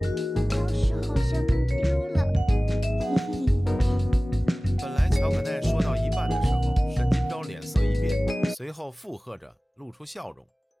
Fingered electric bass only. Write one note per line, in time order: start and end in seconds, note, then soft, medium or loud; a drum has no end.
0.36 1.12 G#1 medium
1.16 1.41 B1 medium
1.49 1.74 B1 medium
1.82 1.97 C#2 medium
2.15 2.40 F#1 medium
2.49 2.98 G#1 medium
3.33 muted fingered electric bass stroke soft
3.47 3.72 F#1 medium
3.80 4.05 F#1 loud
4.32 4.43 G#1 medium
4.46 muted fingered electric bass stroke soft
4.64 4.75 F#1 medium
4.99 5.12 E1 medium
5.12 5.37 F#1 loud
5.64 6.40 G#1 medium
6.44 6.69 B1 loud
6.96 7.21 B1 loud
7.76 8.26 G#1 loud